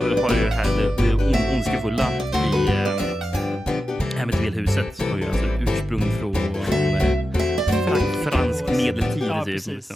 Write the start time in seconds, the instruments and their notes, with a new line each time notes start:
Already playing: upright bass B1, steel-string acoustic guitar B2 F3 B3 D4 G4 B4
0.17 steel-string acoustic guitar D5
0.29 upright bass A1, steel-string acoustic guitar B2 F3 B3 D4 G4 B4 E5
0.51 steel-string acoustic guitar F5
0.63 upright bass G1, steel-string acoustic guitar B2 F3 B3 D4 G4 B4 D5
0.98 upright bass G1, steel-string acoustic guitar B2 F3 B3 D4 G4 B4
1.19 steel-string acoustic guitar B3 D4 G4 B4
1.32 upright bass A1, steel-string acoustic guitar D3 A3 C4 F#4 A4 E5
1.66 upright bass B1, steel-string acoustic guitar D3 A3 C4 F#4 A4
1.98 upright bass C2, steel-string acoustic guitar D3 A3 C4 F#4 A4 E5
2.20 steel-string acoustic guitar D5
2.32 upright bass D2, steel-string acoustic guitar D3 A3 C4 F#4 A4 C5
2.52 steel-string acoustic guitar C4 F#4 A4 B4
2.67 upright bass G2, steel-string acoustic guitar D3 F3 B3 D4 G4
2.85 steel-string acoustic guitar D5
2.98 upright bass F2, steel-string acoustic guitar D3 F3 B3 D4 G4 E5
3.21 steel-string acoustic guitar F5
3.33 upright bass G2, steel-string acoustic guitar D3 F3 B3 D4 G4 G5
3.66 upright bass B2, steel-string acoustic guitar D3 F3 B3 D4 G4
3.88 steel-string acoustic guitar B3 D4 G4
3.99 upright bass C3, steel-string acoustic guitar C3 E3 G3 C4 E4 A4
4.32 upright bass F2, steel-string acoustic guitar C3 E3 G3 C4 E4 A4
4.66 upright bass G2, steel-string acoustic guitar C3 E3 G3 C4 E4 A4
4.87 muted upright bass stroke
4.99 upright bass C2, steel-string acoustic guitar C3 E3 G3 C4 E4 A4
5.21 steel-string acoustic guitar G3 C4 E4 A4
5.32 upright bass A1, steel-string acoustic guitar E3 G3 C4 E4 A4
5.66 upright bass G1, steel-string acoustic guitar E3 G3 C4 E4 A4
5.98 upright bass A1, steel-string acoustic guitar E3 G3 C4 E4 A4
6.20 muted upright bass stroke
6.33 upright bass E2, steel-string acoustic guitar E3 G3 C4 E4 A4
6.54 steel-string acoustic guitar C4 E4 A4
6.66 upright bass D2, steel-string acoustic guitar D3 A3 C4 F#4 A4
6.72 steel-string acoustic guitar E5
7.00 upright bass C2, steel-string acoustic guitar D3 A3 C4 F#4 A4
7.34 upright bass E2, steel-string acoustic guitar D3 A3 C4 F#4 A4
7.39 steel-string acoustic guitar E5
7.58 steel-string acoustic guitar D5
7.67 upright bass F#2, steel-string acoustic guitar D3 A3 C4 F#4 A4
7.72 steel-string acoustic guitar C5
7.87 steel-string acoustic guitar C4 F#4 A4
7.95 steel-string acoustic guitar D3 B4
7.99 upright bass G2, steel-string acoustic guitar F3 B3 D4 G4
8.21 muted upright bass stroke
8.32 upright bass E2, steel-string acoustic guitar D3 F3 B3 D4 G4
8.67 upright bass F2, steel-string acoustic guitar D3 F3 B3 D4 G4
9.01 upright bass A2, steel-string acoustic guitar D3 F3 B3 D4 G4
9.21 steel-string acoustic guitar B3 D4 G4